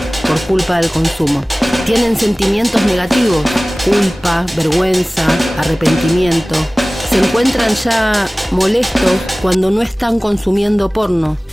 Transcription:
0.02 closed hi-hat
0.13 closed hi-hat
0.24 snare
0.36 closed hi-hat
0.59 closed hi-hat
0.82 closed hi-hat
0.93 closed hi-hat
1.05 closed hi-hat
1.27 closed hi-hat
1.50 closed hi-hat
1.62 snare
1.73 snare, closed hi-hat
1.95 closed hi-hat
2.19 closed hi-hat
2.42 closed hi-hat
2.65 closed hi-hat
2.76 snare
2.88 closed hi-hat
3.11 snare, open hi-hat
3.33 closed hi-hat
3.45 snare
3.56 snare, closed hi-hat
3.68 closed hi-hat
3.79 closed hi-hat
3.92 snare
4.02 closed hi-hat
4.25 closed hi-hat
4.48 closed hi-hat
4.60 closed hi-hat
4.72 closed hi-hat
4.94 closed hi-hat
5.17 closed hi-hat
5.28 snare
5.39 snare, closed hi-hat
5.63 closed hi-hat
5.85 snare, closed hi-hat
5.97 snare
6.08 closed hi-hat
6.31 closed hi-hat
6.53 closed hi-hat
6.77 snare, open hi-hat
7.00 closed hi-hat
7.12 snare
7.22 snare, closed hi-hat
7.35 closed hi-hat
7.45 closed hi-hat
7.58 snare
7.69 closed hi-hat
7.91 closed hi-hat
8.14 closed hi-hat
8.26 closed hi-hat
8.37 closed hi-hat
8.60 closed hi-hat
8.83 closed hi-hat
8.95 snare
9.06 snare, closed hi-hat
9.29 closed hi-hat
9.52 closed hi-hat

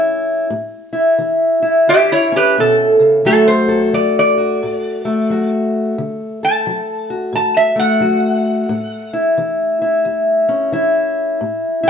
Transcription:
Already playing: E3 C#4 E4
0.50 A2
0.93 E4
1.18 E3
1.62 E4
1.87 E2 G4 E5
2.12 E4 C#5
2.32 C#4
2.36 G4 B4
2.58 B2 A4
2.99 C#3
3.25 D3 F#3 A3 F#4 A4
3.48 C5
3.69 A4
3.93 F#3 D5
4.19 D5
4.37 F#4
4.63 A2
5.05 A3
5.30 F#3 F#4
5.98 D3
6.43 A4 A5
6.67 F#3
7.10 F#4
7.33 A2 A5
7.57 E5
7.76 A3 F#5
8.00 F#3 F#4
8.69 A2
9.13 E4
9.38 E3
9.82 E4
10.05 E2
10.49 C#4
10.72 E3 E4
11.41 A2
11.83 E4

